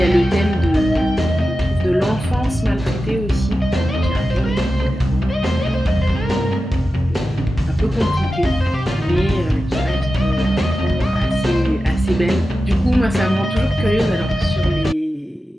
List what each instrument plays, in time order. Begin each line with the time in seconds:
Already playing: electric slide guitar G5
0.11 picked electric bass C2, overdriven electric guitar C3 G3
0.31 picked electric bass E2, overdriven electric guitar C3 A3, snare, open hi-hat
0.53 picked electric bass E2, overdriven electric guitar C3 A3
0.64 kick
0.74 picked electric bass A#1, overdriven electric guitar C3 G3, electric slide guitar D#5, kick, open hi-hat
0.95 overdriven electric guitar C3 G3, electric slide guitar G5, kick
1.17 picked electric bass E2, overdriven electric guitar C3 A3, electric slide guitar D#5, snare, open hi-hat
1.39 overdriven electric guitar C3 A3, electric slide guitar D#5
1.59 picked electric bass F1, overdriven electric guitar F2 C3, kick, open hi-hat
1.81 overdriven electric guitar F2 C3
2.01 picked electric bass A1, overdriven electric guitar F2 D3, snare, open hi-hat
2.23 picked electric bass F1, overdriven electric guitar F2 D3
2.33 kick
2.43 picked electric bass A1, overdriven electric guitar F2 C3, kick, open hi-hat
2.66 overdriven electric guitar F2 C3, kick
2.77 snare
2.86 picked electric bass B1, overdriven electric guitar F2 D3, snare, open hi-hat
3.09 overdriven electric guitar F2 D3
3.29 picked electric bass C2, overdriven electric guitar C3 G3, kick, open hi-hat
3.51 picked electric bass C2, overdriven electric guitar C3 G3
3.62 electric slide guitar D#5
3.72 picked electric bass E2, overdriven electric guitar C3 A3, electric slide guitar C5, snare, open hi-hat
3.89 electric slide guitar D#5
3.94 picked electric bass E2, overdriven electric guitar C3 A3
4.03 electric slide guitar C5, kick
4.15 picked electric bass A#1, overdriven electric guitar C3 G3, electric slide guitar D#5, kick, open hi-hat
4.30 electric slide guitar C5
4.36 overdriven electric guitar C3 G3, kick
4.46 electric slide guitar C5
4.57 picked electric bass C2, overdriven electric guitar C3 A3, snare, open hi-hat
4.80 overdriven electric guitar C3 A3
5.00 picked electric bass C2, overdriven electric guitar C3 G3, kick, open hi-hat
5.23 overdriven electric guitar C3 G3
5.30 electric slide guitar D#5
5.44 picked electric bass E2, overdriven electric guitar C3 A3, electric slide guitar C5, snare, open hi-hat
5.60 electric slide guitar D#5
5.65 picked electric bass C2, overdriven electric guitar C3 A3
5.74 electric slide guitar C5
5.85 picked electric bass E2, overdriven electric guitar C3 G3, electric slide guitar D#5, kick, open hi-hat
6.01 electric slide guitar C5
6.08 overdriven electric guitar C3 G3, kick
6.15 electric slide guitar A#4
6.29 picked electric bass G2, overdriven electric guitar C3 A3, snare, open hi-hat
6.52 overdriven electric guitar C3 A3
6.72 picked electric bass F1, overdriven electric guitar F2 C3, kick, open hi-hat
6.94 picked electric bass F1, overdriven electric guitar F2 C3
7.15 picked electric bass A1, overdriven electric guitar F2 D3, snare, open hi-hat
7.36 picked electric bass A1, overdriven electric guitar F2 D3
7.47 kick
7.57 picked electric bass D#2, overdriven electric guitar F2 C3, kick, open hi-hat
7.79 overdriven electric guitar F2 C3, kick
7.90 snare
8.00 picked electric bass F1, overdriven electric guitar F2 D3, electric slide guitar C6, snare, open hi-hat
8.17 electric slide guitar G5
8.23 overdriven electric guitar F2 D3
8.33 electric slide guitar F5
8.43 picked electric bass F1, overdriven electric guitar F2 C3, electric slide guitar D#5, kick, open hi-hat
8.60 electric slide guitar C5
8.66 overdriven electric guitar F2 C3
8.74 electric slide guitar G4
8.86 picked electric bass A1, overdriven electric guitar F2 D3, electric slide guitar F4, snare, open hi-hat
9.02 electric slide guitar D#4
9.07 picked electric bass F1, overdriven electric guitar F2 D3
9.16 electric slide guitar F4, kick
9.29 picked electric bass A1, overdriven electric guitar F2 C3, kick, open hi-hat
9.50 overdriven electric guitar F2 C3, kick
9.71 picked electric bass C2, overdriven electric guitar F2 D3, electric slide guitar F5, snare, open hi-hat
9.87 electric slide guitar D#5
9.94 overdriven electric guitar F2 D3
10.03 electric slide guitar D#5
10.14 picked electric bass C2, overdriven electric guitar C3 G3, electric slide guitar D#5, kick, open hi-hat
10.33 electric slide guitar D#5
10.37 picked electric bass C2, overdriven electric guitar C3 G3, snare
10.45 electric slide guitar D#5
10.57 picked electric bass E2, overdriven electric guitar C3 A3, electric slide guitar D#5, snare, open hi-hat
10.72 electric slide guitar D#5
10.78 picked electric bass E2, overdriven electric guitar C3 A3
10.87 electric slide guitar D#5, kick
11.00 picked electric bass A#1, overdriven electric guitar C3 G3, electric slide guitar D#5, kick, open hi-hat
11.16 electric slide guitar D#5
11.22 overdriven electric guitar C3 G3, kick
11.31 electric slide guitar D#5
11.44 picked electric bass C2, overdriven electric guitar C3 A3, electric slide guitar C5, snare, open hi-hat
11.65 overdriven electric guitar C3 A3
11.86 picked electric bass C2, overdriven electric guitar C3 G3, kick, open hi-hat
12.07 overdriven electric guitar C3 G3, snare
12.28 picked electric bass E2, overdriven electric guitar C3 A3, snare, open hi-hat
12.50 picked electric bass C2, overdriven electric guitar C3 A3
12.70 picked electric bass E2, overdriven electric guitar C3 G3, kick, open hi-hat
12.93 overdriven electric guitar C3 G3, kick
13.14 picked electric bass G2, overdriven electric guitar C3 A3, electric slide guitar D#5, snare, open hi-hat
13.29 electric slide guitar D#5
13.36 overdriven electric guitar C3 A3
13.44 electric slide guitar D#5
13.56 picked electric bass G1, overdriven electric guitar G2 D3, electric slide guitar D#5, kick, open hi-hat
13.71 electric slide guitar D#5
13.78 picked electric bass G1, overdriven electric guitar G2 D3
13.86 electric slide guitar D#5
13.99 picked electric bass B1, overdriven electric guitar G2 E3, electric slide guitar D#5, snare, open hi-hat
14.14 electric slide guitar D#5
14.21 picked electric bass B1, overdriven electric guitar G2 E3
14.29 electric slide guitar D#5, kick
14.41 picked electric bass F1, overdriven electric guitar G2 D3, electric slide guitar D#5, kick, open hi-hat
14.58 electric slide guitar D#5
14.63 overdriven electric guitar G2 D3, kick
14.71 electric slide guitar D#5
14.84 picked electric bass G1, overdriven electric guitar G2 E3, electric slide guitar D5, snare, open hi-hat